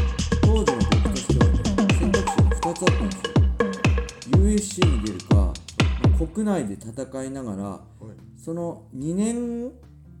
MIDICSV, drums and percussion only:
0, 0, Header, 1, 4, 480
1, 0, Start_track
1, 0, Tempo, 487805
1, 425, Time_signature, 4, 2, 24, 8
1, 8441, End_track
2, 0, Start_track
2, 0, Title_t, "Percussion blips"
2, 666, Note_on_c, 9, 56, 76
2, 764, Note_off_c, 9, 56, 0
2, 2234, Note_on_c, 9, 56, 85
2, 2333, Note_off_c, 9, 56, 0
2, 2585, Note_on_c, 9, 56, 78
2, 2683, Note_off_c, 9, 56, 0
2, 8441, End_track
3, 0, Start_track
3, 0, Title_t, "Shekere"
3, 72, Note_on_c, 9, 82, 25
3, 170, Note_off_c, 9, 82, 0
3, 190, Note_on_c, 9, 82, 97
3, 288, Note_off_c, 9, 82, 0
3, 308, Note_on_c, 9, 82, 41
3, 406, Note_off_c, 9, 82, 0
3, 427, Note_on_c, 9, 82, 55
3, 525, Note_off_c, 9, 82, 0
3, 555, Note_on_c, 9, 82, 23
3, 654, Note_off_c, 9, 82, 0
3, 655, Note_on_c, 9, 82, 92
3, 754, Note_off_c, 9, 82, 0
3, 788, Note_on_c, 9, 82, 38
3, 887, Note_off_c, 9, 82, 0
3, 904, Note_on_c, 9, 82, 57
3, 1003, Note_off_c, 9, 82, 0
3, 1034, Note_on_c, 9, 82, 26
3, 1132, Note_off_c, 9, 82, 0
3, 1138, Note_on_c, 9, 82, 95
3, 1236, Note_off_c, 9, 82, 0
3, 1277, Note_on_c, 9, 82, 39
3, 1376, Note_off_c, 9, 82, 0
3, 1386, Note_on_c, 9, 82, 55
3, 1484, Note_off_c, 9, 82, 0
3, 1514, Note_on_c, 9, 82, 25
3, 1613, Note_off_c, 9, 82, 0
3, 1623, Note_on_c, 9, 82, 86
3, 1721, Note_off_c, 9, 82, 0
3, 1756, Note_on_c, 9, 82, 35
3, 1855, Note_off_c, 9, 82, 0
3, 1867, Note_on_c, 9, 82, 50
3, 1965, Note_off_c, 9, 82, 0
3, 1991, Note_on_c, 9, 82, 27
3, 2089, Note_off_c, 9, 82, 0
3, 2105, Note_on_c, 9, 82, 86
3, 2203, Note_off_c, 9, 82, 0
3, 2234, Note_on_c, 9, 82, 36
3, 2333, Note_off_c, 9, 82, 0
3, 8441, End_track
4, 0, Start_track
4, 0, Title_t, "Drums"
4, 185, Note_on_c, 9, 42, 100
4, 283, Note_off_c, 9, 42, 0
4, 314, Note_on_c, 9, 42, 50
4, 315, Note_on_c, 9, 37, 39
4, 412, Note_off_c, 9, 42, 0
4, 413, Note_off_c, 9, 37, 0
4, 425, Note_on_c, 9, 36, 116
4, 425, Note_on_c, 9, 42, 38
4, 524, Note_off_c, 9, 36, 0
4, 524, Note_off_c, 9, 42, 0
4, 554, Note_on_c, 9, 75, 72
4, 653, Note_off_c, 9, 75, 0
4, 665, Note_on_c, 9, 42, 90
4, 666, Note_on_c, 9, 37, 79
4, 763, Note_off_c, 9, 42, 0
4, 764, Note_off_c, 9, 37, 0
4, 794, Note_on_c, 9, 42, 53
4, 892, Note_off_c, 9, 42, 0
4, 905, Note_on_c, 9, 26, 89
4, 905, Note_on_c, 9, 36, 97
4, 905, Note_on_c, 9, 42, 44
4, 1003, Note_off_c, 9, 26, 0
4, 1003, Note_off_c, 9, 42, 0
4, 1004, Note_off_c, 9, 36, 0
4, 1035, Note_on_c, 9, 37, 39
4, 1035, Note_on_c, 9, 48, 51
4, 1133, Note_off_c, 9, 37, 0
4, 1133, Note_off_c, 9, 48, 0
4, 1145, Note_on_c, 9, 42, 90
4, 1243, Note_off_c, 9, 42, 0
4, 1273, Note_on_c, 9, 42, 52
4, 1372, Note_off_c, 9, 42, 0
4, 1385, Note_on_c, 9, 36, 125
4, 1385, Note_on_c, 9, 37, 83
4, 1385, Note_on_c, 9, 42, 41
4, 1483, Note_off_c, 9, 42, 0
4, 1484, Note_off_c, 9, 36, 0
4, 1484, Note_off_c, 9, 37, 0
4, 1625, Note_on_c, 9, 42, 86
4, 1626, Note_on_c, 9, 48, 56
4, 1723, Note_off_c, 9, 42, 0
4, 1724, Note_off_c, 9, 48, 0
4, 1753, Note_on_c, 9, 42, 52
4, 1754, Note_on_c, 9, 37, 41
4, 1754, Note_on_c, 9, 48, 82
4, 1852, Note_off_c, 9, 37, 0
4, 1852, Note_off_c, 9, 42, 0
4, 1852, Note_off_c, 9, 48, 0
4, 1865, Note_on_c, 9, 26, 86
4, 1865, Note_on_c, 9, 36, 96
4, 1865, Note_on_c, 9, 42, 42
4, 1865, Note_on_c, 9, 75, 68
4, 1963, Note_off_c, 9, 26, 0
4, 1963, Note_off_c, 9, 42, 0
4, 1964, Note_off_c, 9, 36, 0
4, 1964, Note_off_c, 9, 75, 0
4, 1994, Note_on_c, 9, 48, 77
4, 2092, Note_off_c, 9, 48, 0
4, 2105, Note_on_c, 9, 42, 91
4, 2106, Note_on_c, 9, 37, 80
4, 2203, Note_off_c, 9, 42, 0
4, 2204, Note_off_c, 9, 37, 0
4, 2233, Note_on_c, 9, 42, 51
4, 2332, Note_off_c, 9, 42, 0
4, 2344, Note_on_c, 9, 42, 42
4, 2345, Note_on_c, 9, 36, 118
4, 2443, Note_off_c, 9, 36, 0
4, 2443, Note_off_c, 9, 42, 0
4, 2474, Note_on_c, 9, 37, 42
4, 2572, Note_off_c, 9, 37, 0
4, 2584, Note_on_c, 9, 42, 87
4, 2683, Note_off_c, 9, 42, 0
4, 2713, Note_on_c, 9, 42, 55
4, 2812, Note_off_c, 9, 42, 0
4, 2824, Note_on_c, 9, 37, 84
4, 2825, Note_on_c, 9, 26, 92
4, 2825, Note_on_c, 9, 36, 98
4, 2825, Note_on_c, 9, 42, 43
4, 2923, Note_off_c, 9, 26, 0
4, 2923, Note_off_c, 9, 37, 0
4, 2923, Note_off_c, 9, 42, 0
4, 2924, Note_off_c, 9, 36, 0
4, 2953, Note_on_c, 9, 48, 51
4, 3051, Note_off_c, 9, 48, 0
4, 3064, Note_on_c, 9, 42, 92
4, 3163, Note_off_c, 9, 42, 0
4, 3193, Note_on_c, 9, 37, 40
4, 3193, Note_on_c, 9, 42, 55
4, 3193, Note_on_c, 9, 75, 74
4, 3291, Note_off_c, 9, 42, 0
4, 3292, Note_off_c, 9, 37, 0
4, 3292, Note_off_c, 9, 75, 0
4, 3305, Note_on_c, 9, 36, 117
4, 3305, Note_on_c, 9, 42, 43
4, 3403, Note_off_c, 9, 36, 0
4, 3403, Note_off_c, 9, 42, 0
4, 3544, Note_on_c, 9, 42, 83
4, 3545, Note_on_c, 9, 37, 89
4, 3545, Note_on_c, 9, 48, 58
4, 3643, Note_off_c, 9, 37, 0
4, 3643, Note_off_c, 9, 42, 0
4, 3643, Note_off_c, 9, 48, 0
4, 3673, Note_on_c, 9, 42, 57
4, 3772, Note_off_c, 9, 42, 0
4, 3784, Note_on_c, 9, 26, 85
4, 3784, Note_on_c, 9, 42, 45
4, 3785, Note_on_c, 9, 36, 100
4, 3882, Note_off_c, 9, 26, 0
4, 3882, Note_off_c, 9, 42, 0
4, 3883, Note_off_c, 9, 36, 0
4, 3914, Note_on_c, 9, 37, 42
4, 4012, Note_off_c, 9, 37, 0
4, 4024, Note_on_c, 9, 42, 96
4, 4122, Note_off_c, 9, 42, 0
4, 4153, Note_on_c, 9, 42, 53
4, 4251, Note_off_c, 9, 42, 0
4, 4265, Note_on_c, 9, 36, 122
4, 4265, Note_on_c, 9, 42, 42
4, 4363, Note_off_c, 9, 36, 0
4, 4363, Note_off_c, 9, 42, 0
4, 4504, Note_on_c, 9, 42, 93
4, 4603, Note_off_c, 9, 42, 0
4, 4633, Note_on_c, 9, 42, 60
4, 4732, Note_off_c, 9, 42, 0
4, 4745, Note_on_c, 9, 26, 95
4, 4745, Note_on_c, 9, 36, 106
4, 4745, Note_on_c, 9, 42, 46
4, 4843, Note_off_c, 9, 26, 0
4, 4843, Note_off_c, 9, 36, 0
4, 4843, Note_off_c, 9, 42, 0
4, 4984, Note_on_c, 9, 42, 93
4, 5083, Note_off_c, 9, 42, 0
4, 5113, Note_on_c, 9, 42, 55
4, 5212, Note_off_c, 9, 42, 0
4, 5225, Note_on_c, 9, 36, 123
4, 5225, Note_on_c, 9, 42, 45
4, 5323, Note_off_c, 9, 36, 0
4, 5323, Note_off_c, 9, 42, 0
4, 5464, Note_on_c, 9, 42, 88
4, 5563, Note_off_c, 9, 42, 0
4, 5593, Note_on_c, 9, 42, 58
4, 5692, Note_off_c, 9, 42, 0
4, 5704, Note_on_c, 9, 26, 96
4, 5704, Note_on_c, 9, 42, 42
4, 5705, Note_on_c, 9, 36, 99
4, 5803, Note_off_c, 9, 26, 0
4, 5803, Note_off_c, 9, 36, 0
4, 5803, Note_off_c, 9, 42, 0
4, 5945, Note_on_c, 9, 36, 117
4, 6043, Note_off_c, 9, 36, 0
4, 8441, End_track
0, 0, End_of_file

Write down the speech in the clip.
当時の僕としてはね選択肢はね2つあったんですよ。USC に出るか、まあ、国内で戦いながら その2年